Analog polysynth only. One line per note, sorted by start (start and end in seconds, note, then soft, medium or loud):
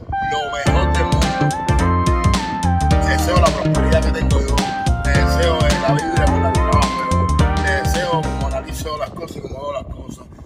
0.66 0.88 F4 medium
0.66 0.88 C5 medium
0.66 0.88 D5 loud
0.94 1.16 F4 medium
0.94 1.16 C5 medium
0.94 1.17 D5 medium
1.22 1.44 F4 medium
1.22 1.44 C5 medium
1.22 1.44 D5 medium
1.68 1.86 F4 medium
1.68 1.86 C5 medium
1.68 1.86 D5 medium
2.06 2.28 F4 medium
2.06 2.28 A4 medium
2.06 2.29 D#5 medium
2.91 3.12 D#4 medium
2.91 3.13 G4 medium
2.91 3.13 D5 loud
3.18 3.40 D#4 medium
3.18 3.41 G4 medium
3.18 3.41 D5 medium
5.15 5.37 F4 medium
5.15 5.37 C5 medium
5.15 5.37 D5 loud
5.42 5.65 F4 medium
5.42 5.65 C5 medium
5.42 5.65 D5 medium
5.70 5.92 F4 medium
5.70 5.93 C5 medium
5.70 5.93 D5 medium
6.16 6.34 F4 medium
6.16 6.34 C5 medium
6.16 6.34 D5 medium
6.54 6.77 F4 medium
6.54 6.77 A4 medium
6.54 6.77 D#5 medium
7.39 7.61 D#4 medium
7.39 7.61 G4 medium
7.39 7.61 D5 loud
7.67 7.89 D#4 medium
7.67 7.89 G4 medium
7.67 7.89 D5 medium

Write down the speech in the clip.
lo mejor del mundo. Les deseo la prosperidad que tengo yo, les deseo eh, la vibra con la que trabajo yo, les deseo como analizo las cosas y como hago las cosas,